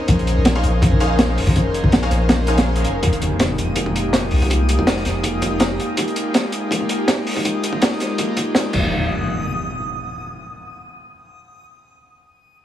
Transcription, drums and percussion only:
0.08 kick loud
0.08 closed hi-hat medium
0.19 closed hi-hat soft
0.27 closed hi-hat medium
0.45 snare loud
0.45 closed hi-hat medium
0.63 closed hi-hat medium
0.82 kick loud
0.82 closed hi-hat medium
0.92 kick medium
1.00 closed hi-hat medium
1.19 snare loud
1.19 closed hi-hat medium
1.38 open hi-hat medium
1.47 kick loud
1.56 kick loud
1.56 closed hi-hat medium
1.74 closed hi-hat medium
1.84 kick medium
1.92 snare loud
1.92 closed hi-hat medium
2.02 snare soft
2.10 snare soft
2.10 closed hi-hat medium
2.29 snare loud
2.29 closed hi-hat medium
2.47 closed hi-hat medium
2.58 snare medium
2.58 closed hi-hat medium
2.76 closed hi-hat medium
2.84 closed hi-hat medium
3.03 kick loud
3.03 closed hi-hat medium
3.13 closed hi-hat soft
3.22 closed hi-hat medium
3.39 snare loud
3.39 closed hi-hat medium
3.58 closed hi-hat medium
3.76 kick loud
3.76 closed hi-hat medium
3.86 kick loud
3.96 closed hi-hat medium
4.13 snare loud
4.13 closed hi-hat medium
4.31 open hi-hat medium
4.42 kick loud
4.50 kick loud
4.50 closed hi-hat medium
4.69 closed hi-hat medium
4.79 kick medium
4.87 snare loud
4.87 closed hi-hat medium
4.97 snare soft
5.05 snare soft
5.05 closed hi-hat medium
5.24 kick loud
5.24 closed hi-hat medium
5.42 kick loud
5.42 closed hi-hat medium
5.60 snare loud
5.60 closed hi-hat medium
5.80 closed hi-hat medium
5.97 kick loud
5.97 closed hi-hat loud
6.08 closed hi-hat soft
6.16 closed hi-hat medium
6.34 snare loud
6.34 closed hi-hat medium
6.52 closed hi-hat medium
6.71 kick loud
6.71 closed hi-hat medium
6.80 kick loud
6.89 closed hi-hat medium
7.08 snare loud
7.08 closed hi-hat medium
7.27 open hi-hat medium
7.37 kick loud
7.45 kick loud
7.45 closed hi-hat medium
7.63 closed hi-hat medium
7.73 kick loud
7.82 snare loud
7.82 closed hi-hat medium
7.91 snare soft
8.00 snare soft
8.00 closed hi-hat medium
8.18 kick loud
8.18 closed hi-hat medium
8.37 kick medium
8.37 closed hi-hat medium
8.55 snare loud
8.55 closed hi-hat medium
8.73 kick loud
8.73 crash medium

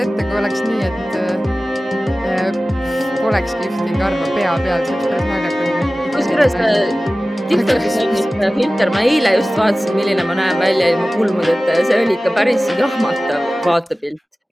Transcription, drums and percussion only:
0.04 closed hi-hat soft
0.19 kick loud
0.19 closed hi-hat soft
0.50 closed hi-hat medium
0.65 closed hi-hat soft
0.81 kick loud
0.81 closed hi-hat soft
1.13 closed hi-hat medium
1.29 closed hi-hat soft
1.44 kick loud
1.44 closed hi-hat soft
1.75 closed hi-hat medium
1.91 closed hi-hat soft
2.07 kick loud
2.07 closed hi-hat soft
2.38 closed hi-hat medium
2.54 closed hi-hat soft
2.69 kick medium
2.69 closed hi-hat soft
3.01 closed hi-hat medium
3.17 closed hi-hat soft
3.32 kick loud
3.32 closed hi-hat soft
3.63 closed hi-hat medium
3.79 closed hi-hat soft
3.94 kick loud
3.94 closed hi-hat soft
4.25 closed hi-hat medium
4.41 closed hi-hat soft
4.57 kick loud
4.57 closed hi-hat soft
4.88 closed hi-hat medium
5.03 closed hi-hat soft
5.19 kick loud
5.19 closed hi-hat soft
5.50 closed hi-hat medium
5.66 closed hi-hat soft
5.82 kick medium
5.82 closed hi-hat soft
6.12 closed hi-hat medium
6.28 closed hi-hat soft
6.44 kick loud
6.44 closed hi-hat soft
6.75 closed hi-hat medium
6.91 closed hi-hat soft
7.06 kick loud
7.06 closed hi-hat soft
7.38 closed hi-hat medium
7.53 closed hi-hat soft
7.69 kick loud
7.69 clap medium
7.69 closed hi-hat soft
8.00 closed hi-hat medium
8.16 closed hi-hat soft
8.31 kick loud
8.31 closed hi-hat soft
8.62 closed hi-hat medium
8.78 closed hi-hat soft
8.94 kick loud
8.94 clap medium
8.94 closed hi-hat soft
9.25 closed hi-hat medium
9.41 closed hi-hat soft
9.56 kick loud
9.56 closed hi-hat soft
9.87 closed hi-hat medium
10.03 closed hi-hat soft
10.18 kick loud
10.18 clap medium
10.18 closed hi-hat soft
10.50 closed hi-hat medium
10.66 closed hi-hat soft
10.81 kick loud
10.81 closed hi-hat soft
11.12 closed hi-hat medium
11.28 closed hi-hat soft
11.44 kick loud
11.44 clap medium
11.44 closed hi-hat soft
11.75 closed hi-hat medium
11.91 closed hi-hat soft
12.06 kick medium
12.06 closed hi-hat soft
12.37 closed hi-hat medium
12.53 closed hi-hat soft
12.69 kick loud
12.69 clap medium
12.69 closed hi-hat soft
13.00 closed hi-hat medium
13.16 closed hi-hat soft
13.31 kick loud
13.31 closed hi-hat soft
13.63 closed hi-hat medium

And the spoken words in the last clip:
ette, kui oleks nii, et äh, polekski ühtegi karva pea peal, see oleks päris naljakas ju. kusjuures äh, Tiktokis on üks filter, ma eile just vaatasin, milline ma näen välja ilma kulmudeta ja see oli ikka päris jahmatav vaatepilt